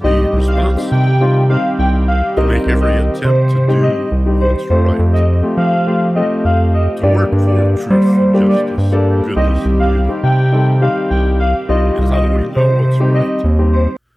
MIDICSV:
0, 0, Header, 1, 5, 480
1, 0, Start_track
1, 0, Tempo, 582524
1, 33, Time_signature, 4, 2, 24, 8
1, 11510, End_track
2, 0, Start_track
2, 0, Title_t, "Digital synth lead"
2, 0, Program_c, 0, 84
2, 33, Note_on_c, 0, 75, 105
2, 112, Note_off_c, 0, 75, 0
2, 395, Note_on_c, 0, 77, 73
2, 473, Note_off_c, 0, 77, 0
2, 753, Note_on_c, 0, 79, 87
2, 1092, Note_off_c, 0, 79, 0
2, 1233, Note_on_c, 0, 77, 84
2, 1312, Note_off_c, 0, 77, 0
2, 1473, Note_on_c, 0, 79, 85
2, 1552, Note_off_c, 0, 79, 0
2, 1712, Note_on_c, 0, 77, 90
2, 1791, Note_off_c, 0, 77, 0
2, 1953, Note_on_c, 0, 75, 100
2, 2032, Note_off_c, 0, 75, 0
2, 2314, Note_on_c, 0, 75, 82
2, 2393, Note_off_c, 0, 75, 0
2, 2673, Note_on_c, 0, 72, 97
2, 3011, Note_off_c, 0, 72, 0
2, 3154, Note_on_c, 0, 75, 89
2, 3233, Note_off_c, 0, 75, 0
2, 3633, Note_on_c, 0, 72, 89
2, 3712, Note_off_c, 0, 72, 0
2, 3874, Note_on_c, 0, 72, 109
2, 3952, Note_off_c, 0, 72, 0
2, 4232, Note_on_c, 0, 75, 75
2, 4311, Note_off_c, 0, 75, 0
2, 4592, Note_on_c, 0, 77, 95
2, 4931, Note_off_c, 0, 77, 0
2, 5074, Note_on_c, 0, 75, 82
2, 5152, Note_off_c, 0, 75, 0
2, 5315, Note_on_c, 0, 77, 83
2, 5393, Note_off_c, 0, 77, 0
2, 5552, Note_on_c, 0, 75, 80
2, 5632, Note_off_c, 0, 75, 0
2, 5794, Note_on_c, 0, 74, 113
2, 5873, Note_off_c, 0, 74, 0
2, 6153, Note_on_c, 0, 74, 78
2, 6232, Note_off_c, 0, 74, 0
2, 6512, Note_on_c, 0, 72, 84
2, 6851, Note_off_c, 0, 72, 0
2, 6994, Note_on_c, 0, 74, 85
2, 7073, Note_off_c, 0, 74, 0
2, 7713, Note_on_c, 0, 75, 106
2, 7792, Note_off_c, 0, 75, 0
2, 8073, Note_on_c, 0, 77, 69
2, 8152, Note_off_c, 0, 77, 0
2, 8433, Note_on_c, 0, 79, 94
2, 8771, Note_off_c, 0, 79, 0
2, 8914, Note_on_c, 0, 77, 85
2, 8993, Note_off_c, 0, 77, 0
2, 9151, Note_on_c, 0, 79, 89
2, 9231, Note_off_c, 0, 79, 0
2, 9392, Note_on_c, 0, 77, 90
2, 9471, Note_off_c, 0, 77, 0
2, 9632, Note_on_c, 0, 75, 104
2, 9712, Note_off_c, 0, 75, 0
2, 9991, Note_on_c, 0, 75, 81
2, 10071, Note_off_c, 0, 75, 0
2, 10351, Note_on_c, 0, 72, 97
2, 10690, Note_off_c, 0, 72, 0
2, 10832, Note_on_c, 0, 75, 90
2, 10912, Note_off_c, 0, 75, 0
2, 11313, Note_on_c, 0, 72, 92
2, 11392, Note_off_c, 0, 72, 0
2, 11510, End_track
3, 0, Start_track
3, 0, Title_t, "Grand piano"
3, 0, Program_c, 1, 0
3, 31, Note_on_c, 1, 55, 86
3, 32, Note_on_c, 1, 60, 73
3, 34, Note_on_c, 1, 63, 79
3, 34, Note_on_c, 1, 67, 91
3, 424, Note_off_c, 1, 55, 0
3, 424, Note_off_c, 1, 60, 0
3, 425, Note_off_c, 1, 63, 0
3, 425, Note_off_c, 1, 67, 0
3, 631, Note_on_c, 1, 55, 77
3, 633, Note_on_c, 1, 60, 71
3, 634, Note_on_c, 1, 63, 70
3, 635, Note_on_c, 1, 67, 88
3, 867, Note_off_c, 1, 55, 0
3, 868, Note_off_c, 1, 60, 0
3, 868, Note_off_c, 1, 63, 0
3, 869, Note_off_c, 1, 67, 0
3, 993, Note_on_c, 1, 55, 83
3, 993, Note_on_c, 1, 60, 75
3, 995, Note_on_c, 1, 63, 75
3, 997, Note_on_c, 1, 65, 92
3, 1150, Note_off_c, 1, 55, 0
3, 1150, Note_off_c, 1, 60, 0
3, 1151, Note_off_c, 1, 63, 0
3, 1152, Note_off_c, 1, 65, 0
3, 1232, Note_on_c, 1, 55, 84
3, 1234, Note_on_c, 1, 60, 79
3, 1236, Note_on_c, 1, 63, 78
3, 1236, Note_on_c, 1, 67, 97
3, 1703, Note_off_c, 1, 55, 0
3, 1704, Note_off_c, 1, 60, 0
3, 1705, Note_off_c, 1, 63, 0
3, 1705, Note_off_c, 1, 67, 0
3, 1951, Note_on_c, 1, 55, 86
3, 1952, Note_on_c, 1, 60, 79
3, 1954, Note_on_c, 1, 63, 77
3, 1955, Note_on_c, 1, 70, 94
3, 2579, Note_off_c, 1, 55, 0
3, 2580, Note_off_c, 1, 60, 0
3, 2580, Note_off_c, 1, 63, 0
3, 2581, Note_off_c, 1, 70, 0
3, 3031, Note_on_c, 1, 55, 89
3, 3033, Note_on_c, 1, 60, 84
3, 3035, Note_on_c, 1, 63, 82
3, 3036, Note_on_c, 1, 67, 98
3, 3346, Note_off_c, 1, 55, 0
3, 3346, Note_off_c, 1, 60, 0
3, 3347, Note_off_c, 1, 63, 0
3, 3348, Note_off_c, 1, 67, 0
3, 3512, Note_on_c, 1, 55, 81
3, 3513, Note_on_c, 1, 60, 72
3, 3515, Note_on_c, 1, 63, 70
3, 3516, Note_on_c, 1, 67, 84
3, 3748, Note_off_c, 1, 55, 0
3, 3748, Note_off_c, 1, 60, 0
3, 3749, Note_off_c, 1, 63, 0
3, 3750, Note_off_c, 1, 67, 0
3, 3872, Note_on_c, 1, 57, 83
3, 3873, Note_on_c, 1, 60, 75
3, 3874, Note_on_c, 1, 65, 78
3, 3875, Note_on_c, 1, 67, 86
3, 4264, Note_off_c, 1, 57, 0
3, 4265, Note_off_c, 1, 60, 0
3, 4266, Note_off_c, 1, 65, 0
3, 4266, Note_off_c, 1, 67, 0
3, 4471, Note_on_c, 1, 57, 76
3, 4473, Note_on_c, 1, 60, 68
3, 4474, Note_on_c, 1, 65, 65
3, 4476, Note_on_c, 1, 67, 84
3, 4707, Note_off_c, 1, 57, 0
3, 4708, Note_off_c, 1, 60, 0
3, 4709, Note_off_c, 1, 65, 0
3, 4710, Note_off_c, 1, 67, 0
3, 4834, Note_on_c, 1, 57, 80
3, 4835, Note_on_c, 1, 60, 73
3, 4836, Note_on_c, 1, 65, 70
3, 4837, Note_on_c, 1, 67, 86
3, 4990, Note_off_c, 1, 57, 0
3, 4991, Note_off_c, 1, 60, 0
3, 4991, Note_off_c, 1, 65, 0
3, 4992, Note_off_c, 1, 67, 0
3, 5072, Note_on_c, 1, 57, 83
3, 5074, Note_on_c, 1, 60, 75
3, 5075, Note_on_c, 1, 65, 75
3, 5077, Note_on_c, 1, 67, 92
3, 5543, Note_off_c, 1, 57, 0
3, 5544, Note_off_c, 1, 60, 0
3, 5544, Note_off_c, 1, 65, 0
3, 5545, Note_off_c, 1, 67, 0
3, 5791, Note_on_c, 1, 55, 87
3, 5792, Note_on_c, 1, 58, 74
3, 5793, Note_on_c, 1, 62, 80
3, 5794, Note_on_c, 1, 67, 94
3, 6419, Note_off_c, 1, 55, 0
3, 6420, Note_off_c, 1, 58, 0
3, 6420, Note_off_c, 1, 62, 0
3, 6420, Note_off_c, 1, 67, 0
3, 6871, Note_on_c, 1, 55, 90
3, 6873, Note_on_c, 1, 58, 84
3, 6874, Note_on_c, 1, 62, 83
3, 6876, Note_on_c, 1, 67, 99
3, 7186, Note_off_c, 1, 55, 0
3, 7187, Note_off_c, 1, 58, 0
3, 7187, Note_off_c, 1, 62, 0
3, 7188, Note_off_c, 1, 67, 0
3, 7351, Note_on_c, 1, 55, 93
3, 7353, Note_on_c, 1, 58, 88
3, 7355, Note_on_c, 1, 62, 88
3, 7356, Note_on_c, 1, 69, 102
3, 7587, Note_off_c, 1, 55, 0
3, 7588, Note_off_c, 1, 58, 0
3, 7589, Note_off_c, 1, 62, 0
3, 7590, Note_off_c, 1, 69, 0
3, 7713, Note_on_c, 1, 55, 83
3, 7714, Note_on_c, 1, 60, 79
3, 7714, Note_on_c, 1, 63, 76
3, 7716, Note_on_c, 1, 67, 92
3, 8105, Note_off_c, 1, 55, 0
3, 8105, Note_off_c, 1, 60, 0
3, 8106, Note_off_c, 1, 63, 0
3, 8106, Note_off_c, 1, 67, 0
3, 8312, Note_on_c, 1, 55, 78
3, 8312, Note_on_c, 1, 60, 69
3, 8314, Note_on_c, 1, 63, 69
3, 8315, Note_on_c, 1, 67, 83
3, 8547, Note_off_c, 1, 55, 0
3, 8548, Note_off_c, 1, 60, 0
3, 8549, Note_off_c, 1, 63, 0
3, 8549, Note_off_c, 1, 67, 0
3, 8671, Note_on_c, 1, 55, 80
3, 8673, Note_on_c, 1, 60, 76
3, 8675, Note_on_c, 1, 63, 74
3, 8676, Note_on_c, 1, 69, 90
3, 8829, Note_off_c, 1, 55, 0
3, 8830, Note_off_c, 1, 60, 0
3, 8831, Note_off_c, 1, 63, 0
3, 8831, Note_off_c, 1, 69, 0
3, 8911, Note_on_c, 1, 55, 85
3, 8912, Note_on_c, 1, 60, 78
3, 8914, Note_on_c, 1, 63, 80
3, 8915, Note_on_c, 1, 67, 97
3, 9382, Note_off_c, 1, 55, 0
3, 9383, Note_off_c, 1, 60, 0
3, 9384, Note_off_c, 1, 63, 0
3, 9384, Note_off_c, 1, 67, 0
3, 9630, Note_on_c, 1, 55, 87
3, 9632, Note_on_c, 1, 60, 76
3, 9633, Note_on_c, 1, 63, 82
3, 9634, Note_on_c, 1, 65, 99
3, 10259, Note_off_c, 1, 55, 0
3, 10260, Note_off_c, 1, 60, 0
3, 10260, Note_off_c, 1, 63, 0
3, 10261, Note_off_c, 1, 65, 0
3, 10712, Note_on_c, 1, 55, 85
3, 10712, Note_on_c, 1, 60, 81
3, 10714, Note_on_c, 1, 63, 84
3, 10715, Note_on_c, 1, 67, 100
3, 11026, Note_off_c, 1, 55, 0
3, 11026, Note_off_c, 1, 60, 0
3, 11027, Note_off_c, 1, 63, 0
3, 11028, Note_off_c, 1, 67, 0
3, 11192, Note_on_c, 1, 55, 78
3, 11193, Note_on_c, 1, 60, 72
3, 11194, Note_on_c, 1, 63, 68
3, 11196, Note_on_c, 1, 67, 84
3, 11428, Note_off_c, 1, 55, 0
3, 11428, Note_off_c, 1, 60, 0
3, 11429, Note_off_c, 1, 63, 0
3, 11430, Note_off_c, 1, 67, 0
3, 11510, End_track
4, 0, Start_track
4, 0, Title_t, "Analog synth pad"
4, 0, Program_c, 2, 89
4, 0, Note_on_c, 2, 55, 74
4, 37, Note_on_c, 2, 51, 83
4, 37, Note_on_c, 2, 67, 90
4, 38, Note_on_c, 2, 60, 77
4, 3842, Note_off_c, 2, 51, 0
4, 3842, Note_off_c, 2, 55, 0
4, 3842, Note_off_c, 2, 60, 0
4, 3842, Note_off_c, 2, 67, 0
4, 3874, Note_on_c, 2, 53, 81
4, 3875, Note_on_c, 2, 57, 73
4, 3875, Note_on_c, 2, 60, 75
4, 3875, Note_on_c, 2, 67, 91
4, 5774, Note_off_c, 2, 53, 0
4, 5775, Note_off_c, 2, 57, 0
4, 5775, Note_off_c, 2, 60, 0
4, 5791, Note_on_c, 2, 55, 78
4, 5792, Note_on_c, 2, 58, 75
4, 5793, Note_on_c, 2, 50, 83
4, 7694, Note_off_c, 2, 50, 0
4, 7694, Note_off_c, 2, 58, 0
4, 7715, Note_on_c, 2, 60, 77
4, 7716, Note_on_c, 2, 51, 81
4, 11510, Note_off_c, 2, 51, 0
4, 11510, Note_off_c, 2, 55, 0
4, 11510, Note_off_c, 2, 60, 0
4, 11510, Note_off_c, 2, 67, 0
4, 11510, End_track
5, 0, Start_track
5, 0, Title_t, "Analog synth bass"
5, 0, Program_c, 3, 38
5, 34, Note_on_c, 3, 36, 114
5, 213, Note_off_c, 3, 36, 0
5, 273, Note_on_c, 3, 36, 110
5, 631, Note_off_c, 3, 36, 0
5, 754, Note_on_c, 3, 48, 98
5, 1291, Note_off_c, 3, 48, 0
5, 1473, Note_on_c, 3, 36, 101
5, 1831, Note_off_c, 3, 36, 0
5, 1954, Note_on_c, 3, 36, 114
5, 2133, Note_off_c, 3, 36, 0
5, 2194, Note_on_c, 3, 36, 106
5, 2552, Note_off_c, 3, 36, 0
5, 2674, Note_on_c, 3, 48, 97
5, 3211, Note_off_c, 3, 48, 0
5, 3393, Note_on_c, 3, 36, 100
5, 3751, Note_off_c, 3, 36, 0
5, 3873, Note_on_c, 3, 41, 116
5, 4052, Note_off_c, 3, 41, 0
5, 4112, Note_on_c, 3, 41, 103
5, 4471, Note_off_c, 3, 41, 0
5, 4593, Note_on_c, 3, 53, 94
5, 5130, Note_off_c, 3, 53, 0
5, 5312, Note_on_c, 3, 41, 96
5, 5671, Note_off_c, 3, 41, 0
5, 5792, Note_on_c, 3, 43, 116
5, 5972, Note_off_c, 3, 43, 0
5, 6032, Note_on_c, 3, 43, 107
5, 6391, Note_off_c, 3, 43, 0
5, 6512, Note_on_c, 3, 55, 91
5, 7050, Note_off_c, 3, 55, 0
5, 7232, Note_on_c, 3, 43, 97
5, 7591, Note_off_c, 3, 43, 0
5, 7714, Note_on_c, 3, 36, 120
5, 7893, Note_off_c, 3, 36, 0
5, 7953, Note_on_c, 3, 36, 105
5, 8311, Note_off_c, 3, 36, 0
5, 8434, Note_on_c, 3, 48, 95
5, 8971, Note_off_c, 3, 48, 0
5, 9153, Note_on_c, 3, 36, 101
5, 9511, Note_off_c, 3, 36, 0
5, 9633, Note_on_c, 3, 36, 116
5, 9812, Note_off_c, 3, 36, 0
5, 9874, Note_on_c, 3, 36, 109
5, 10232, Note_off_c, 3, 36, 0
5, 10354, Note_on_c, 3, 48, 95
5, 10891, Note_off_c, 3, 48, 0
5, 11074, Note_on_c, 3, 39, 104
5, 11432, Note_off_c, 3, 39, 0
5, 11510, End_track
0, 0, End_of_file